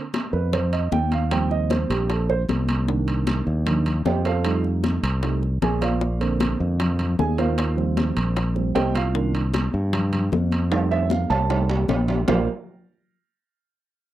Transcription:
0.14 high bongo, high conga, high timbale
0.33 F2 B4, high conga
0.53 C5, high bongo, high conga, low conga, high timbale
0.72 D#5, high bongo, high conga, high timbale
0.92 D#2 G5, high bongo, low bongo, high conga
1.11 F5, high bongo, high conga, high timbale
1.31 F3 G3 C4 G5, high bongo, high conga, high timbale
1.50 D#5, high bongo, high conga
1.70 C5, high bongo, high conga, high timbale
1.90 A#1 G4, high conga, high timbale
2.09 A4, high bongo, high conga, high timbale
2.29 C5, high bongo, high conga
2.49 C2, high bongo, low bongo, high conga, high timbale
2.68 high bongo, high conga, high timbale
2.88 D#3 A#3 D4, high bongo, high conga
3.08 high bongo, high timbale
3.27 high bongo, high conga, high timbale
3.47 D#2, high conga
3.66 D#3 A#3 D4, high bongo, high conga, low conga, high timbale
3.86 high bongo, high conga, low conga, high timbale
4.05 F2 G4 C5 D#5 G5, high bongo, low bongo, high conga, low timbale
4.25 F4 A4 C5 F5, high bongo, high timbale
4.44 G3 A3 D#4, high bongo, high conga, high timbale
4.64 high bongo, high conga
4.83 high bongo, high conga, high timbale
5.03 C2, high conga, high timbale
5.22 G3 A3 D#4, high bongo, high conga, high timbale
5.43 high bongo, high conga
5.62 A#1 G#4 G#5, high bongo, low bongo, high conga, high timbale
5.81 F4 C5 D5 F5, high bongo, high conga, high timbale
6.01 high bongo, high conga
6.20 D3 A#3 C4, high bongo, high conga, high timbale
6.40 high bongo, high conga, high timbale
6.60 F2, high conga
6.80 high bongo, high conga, low conga, high timbale
6.99 high bongo, high conga, low conga, high timbale
7.19 D#2 G#4 G#5, high bongo, low bongo, high conga
7.38 F4 A#4 C5 F5, high bongo, high conga, high timbale
7.58 high bongo, high conga, high timbale
7.76 F3 G3 C4, high bongo, high conga
7.97 high bongo, high conga, high timbale
8.17 A#1, high conga, high timbale
8.36 high bongo, high timbale
8.55 F3 G3 C4, high bongo, high conga
8.75 C2 G4 C5 D#5 G5, high bongo, low bongo, high conga, high timbale
8.95 F4 F5, high bongo, high conga, high timbale
9.14 D#3 A#3 D4, high bongo, high conga
9.35 high bongo, high timbale
9.54 high bongo, high conga, high timbale
9.73 G2, high conga
9.93 high bongo, high conga, low conga, high timbale
10.13 high bongo, high conga, low conga, high timbale
10.32 F2, high bongo, low bongo, high conga
10.52 high bongo, high conga, high timbale
10.71 G3 A3 D#4, high bongo, high conga, high timbale
10.91 E5, high bongo, high conga, high timbale
11.10 F5, high bongo, high conga
11.30 C2 A5, high conga, low timbale
11.49 G3 A3 D#4, high bongo, high conga, low timbale
11.69 high bongo, high conga, low timbale
11.88 A#1, high bongo, low bongo, high conga, low timbale
12.08 high bongo, high conga, low timbale
12.28 A#1 A#3 F4 A#4 C5 D5 F5, low bongo, low conga, low timbale

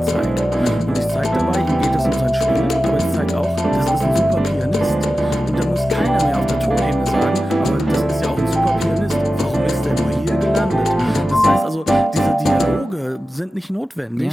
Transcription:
Already playing: E2 B2 D5
0.07 high bongo, high conga, high timbale, maracas
0.16 G#3 B3 D4 E4
0.22 B1 A2 C5, high conga, maracas
0.37 B2 D5, high bongo, high conga, high timbale, maracas
0.52 G#3 B3 D4 E4, high bongo, high timbale, maracas
0.65 A1, high bongo, low bongo, high conga, high timbale, low timbale, maracas
0.80 high bongo, high conga, maracas
0.88 G#3 B3 D4 E4
0.95 B2 D5, high bongo, maracas
1.09 C3 E5, high conga, high timbale, maracas
1.23 E3 A5, high bongo, high conga, high timbale, maracas
1.32 G3 B3 C4 E4
1.39 E2, maracas
1.52 E3 G5, high bongo, high timbale, maracas
1.67 G3 B3 C4 E4, high conga, high timbale, maracas
1.81 C2, high bongo, low bongo, high conga, high timbale, maracas
1.96 C3 E5, high conga, maracas
2.04 G3 B3 C4 E4
2.12 high bongo, high timbale, maracas
2.26 high bongo, high conga, maracas
2.41 C3 E5, high bongo, high conga, high timbale, maracas
2.48 G3 A#3 C#4 E4
2.55 C2 C#3 F5, high bongo, high conga, maracas
2.69 C3 E5, high bongo, high conga, high timbale, maracas
2.84 G3 A#3 C#4 E4, low bongo, high conga, high timbale, maracas
2.98 F2, high conga, high timbale, low timbale, maracas
3.14 low bongo, high conga, maracas
3.19 G3 A#3 C#4 G4
3.28 A2 D5, high bongo, maracas
3.43 C3 E5, high conga, high timbale, maracas
3.56 F3 A5, high bongo, high conga, high timbale, maracas
3.64 G3 A3 C4 D4
3.72 C2, high conga, maracas
3.86 D3 G5, high bongo, high conga, high timbale, maracas
4.00 C3 G3 A3 C4 E4 E5, high conga, high timbale, maracas
4.15 G1, high bongo, low bongo, high conga, high timbale, maracas
4.30 high conga, maracas
4.37 G3 A3 C4 D4
4.45 B2 D5, high bongo, high conga, high timbale, maracas
4.59 high bongo, high conga, maracas
4.73 high bongo, high conga, high timbale, maracas
4.81 F3 G#3 B3 D4
4.88 D2 G#2 C5, maracas
5.03 B2 D5, high bongo, high timbale, maracas
5.17 D2 F3 G#3 B3 D4, high bongo, high conga, high timbale, maracas
5.31 C2, high bongo, low bongo, high conga, high timbale, maracas
5.46 high bongo, high conga, maracas
5.53 F3 G#3 B3 D4
5.61 B2 D5, high bongo, high conga, maracas
5.76 C3 E5, high conga, high timbale, maracas
5.90 E3 A5, high bongo, high conga, high timbale, maracas
5.97 E3 G3 B3 D4
6.04 C2 E3 G5, maracas
6.19 D3 F5, high bongo, high timbale, maracas
6.34 C3 E3 G3 B3 D4 E5, high conga, high timbale, maracas
6.48 C2, high bongo, low bongo, high conga, high timbale, low timbale, maracas
6.63 D3 F5, high conga, maracas
6.70 E3 G3 B3 D4
6.77 E3 G5, high bongo, high conga, high timbale, maracas
6.92 high bongo, maracas
7.06 high bongo, high conga, high timbale, maracas
7.13 E3 G3 B3 D4
7.21 G2, high bongo, high timbale, maracas
7.35 low bongo, maracas
7.50 E3 G3 B3 E4, low bongo, high timbale, maracas
7.65 D2, low bongo, high conga, low timbale, maracas
7.79 low bongo, high conga, low timbale, maracas
7.87 E3 G3 B3 D4
7.94 A2 F3 A3 C4 E4 D5, high bongo, maracas
8.09 C3 E5, high timbale, maracas
8.22 F3, high bongo, high conga, high timbale, maracas
8.26 A5
8.37 A1 F3 A3 C4 E4, high conga, maracas
8.52 D3 G5, high bongo, high conga, high timbale, maracas
8.67 C3 E5, high conga, high timbale, maracas
8.74 F3 A3 C4 E4
8.81 G1, high bongo, low bongo, high conga, high timbale, low timbale, maracas
8.96 high conga, maracas
9.09 A2 F3 A3 C4 D4 D5, high bongo, high conga, high timbale, maracas
9.25 high bongo, maracas
9.39 high bongo, high conga, high timbale, maracas
9.53 C2 A2 F3 A3 C4 D4 C5, maracas
9.68 A2 D5, high bongo, high conga, high timbale, maracas
9.83 high bongo, high conga, high timbale, maracas
9.90 F3 A3 C4 D4
9.97 D2, high bongo, low bongo, high conga, high timbale, low timbale, maracas
10.12 high bongo, high conga, maracas
10.27 A2 F3 A3 C4 E4 D5, high bongo, high conga, maracas
10.41 C3 E5, high timbale, maracas
10.55 F3 A5, high bongo, high conga, high timbale, maracas
10.70 A1 E3 F3 A3 C4 G4 G5, maracas
10.85 F3 A5, high bongo, high conga, high timbale, maracas
10.99 high conga, high timbale, maracas
11.07 F3 A3 C4 D4
11.14 G1 F3 B5, high bongo, low bongo, high conga, high timbale, maracas
11.29 A3 C6, high conga, maracas
11.43 G1 D3 G3 C4 D4 D5 F5 G5, low bongo, high conga, high timbale, maracas
11.86 G1 D3 G3 C4 D4 D5 F5 G5, low bongo, high conga, high timbale, maracas
12.15 G1 D3 G3 C4 D4 D5 F5 G5, low bongo, high conga, high timbale, maracas
12.45 G1 D3 G3 C4 D4 D5 F5 G5, low bongo, high conga, high timbale, maracas
12.59 C2 C3 E3 G3 B3 D4 E6, low bongo, low conga, low timbale, maracas

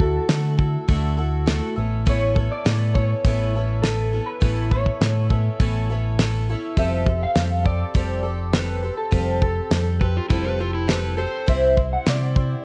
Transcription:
Already playing: D2
0.00 E4 F#4 A4, kick
0.28 D3 A3 E4 F#4 A4, snare, open hi-hat
0.57 E4 F#4 A4, kick
0.88 D2 D3 A3 E4 F#4 A4, kick, open hi-hat
1.17 E4 F#4 A4
1.46 A3 E4 F#4 A4, snare, open hi-hat
1.76 A1 B3 C#4 E4 A4
2.05 A2 E3 B3 C#4 E4 A4, kick, open hi-hat
2.10 C#5
2.35 B3 C#4 E4 A4, kick
2.52 D5
2.65 A2 B3 C#4 E4 A4, snare, open hi-hat
2.94 B3 C#4 E4 A4 C#5, kick
3.25 A1 A2 E3 B3 C#4 E4 A4, kick, open hi-hat
3.55 B3 C#4 E4 A4
3.82 B3 C#4 E4 A4, snare, open hi-hat
3.86 A4
4.13 B3 C#4 E4 A4
4.26 B4
4.40 A1 A2 E3 B3 C#4 E4 A4, kick, open hi-hat
4.71 B3 C#4 E4 A4 C#5, kick
4.86 kick
5.01 A2 B3 C#4 E4 A4, snare, open hi-hat
5.30 B3 C#4 E4 A4, kick
5.60 A1 A2 E3 B3 C#4 E4 A4, kick, open hi-hat
5.90 B3 C#4 E4 A4
6.19 B3 C#4 E4 A4, snare, open hi-hat
6.50 B3 C#4 E4 A4
6.77 F1 F3 G3 C4 G4 A4 E5, kick, open hi-hat
7.06 C4 G4 A4, kick
7.23 F5
7.35 F2 G3 C4 G4 A4, snare, open hi-hat
7.64 C4 G4 A4 D5, kick
7.94 F1 F3 G3 C4 G4 A4, kick, open hi-hat
8.23 C4 G4 A4
8.53 G3 C4 G4 A4 B4, snare, open hi-hat
8.83 C4 G4 A4
8.97 A4
9.11 F1 F3 G3 C4 G4 A4, kick, open hi-hat
9.41 C4 G4 A4, kick
9.71 F2 G3 C4 G4 A4, snare, open hi-hat
10.01 C4 G4 A4 B4, kick
10.17 F4
10.29 F1 F3 G3 C4 E4 G4 A4, kick, open hi-hat
10.45 B4
10.59 C4 F4 G4 A4
10.75 E4
10.87 G3 C4 G4 A4 B4, snare, open hi-hat
11.17 C4 G4 A4 C5
11.47 C2 C3 E3 G3 C4 E4 C5 E5, kick, open hi-hat
11.77 G3 C4 E4 C5, kick
11.93 F#5
12.06 C3 G3 C4 E4 C5 D5, snare, open hi-hat
12.35 G3 C4 E4 C5, kick

